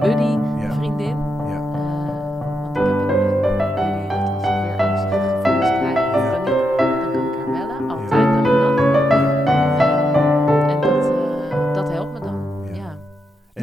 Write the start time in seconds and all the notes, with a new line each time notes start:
0.01 D3 A3 D4 D5
0.37 D3
0.71 D3
1.06 D3
1.39 D3
1.74 D3
2.08 D3
2.41 D3
2.75 G2 B3 D4 B4
3.09 G2 C5
3.43 G2 D5
3.60 E5
3.77 G2 F#5
4.10 G2 G5
4.44 G2 F#5
4.79 G2 E5
5.12 G2 D5
5.45 C3 C4 E4 E5
5.62 F#5
5.81 C3
5.96 E5
6.14 C3 D5
6.47 C3 C5
6.79 C3 C4 E4 E5
7.14 C3
7.47 C3
7.80 C3
8.11 C#3 A3 E4 A4
8.45 C#3 B4
8.78 C#3 C#5
8.94 D5
9.11 C#3 E5
9.47 D3 B3 D4 F#5
9.80 D3 E5
10.14 D3 C4 D4 D5
10.48 D3 A4
10.83 G3 B3 D4 C5
11.51 D3 B4
12.22 G2